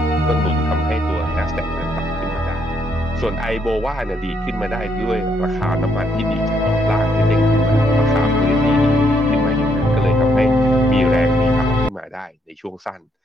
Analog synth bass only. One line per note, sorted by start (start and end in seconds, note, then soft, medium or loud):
0.18 0.50 D#3 medium
0.71 1.04 D#4 soft
1.27 1.60 E2 medium
1.82 2.15 E3 soft
2.38 2.70 E2 soft
2.92 3.25 E2 medium
5.61 5.93 A2 medium
6.15 6.46 A3 medium
6.66 6.98 A2 medium
7.19 7.51 A2 medium
7.72 8.03 A2 medium
8.24 8.56 A3 medium
8.77 9.08 A2 medium
9.29 9.61 A3 medium
9.83 10.14 A2 medium
10.35 10.67 A3 medium
10.88 11.20 A2 medium
11.40 11.72 A2 soft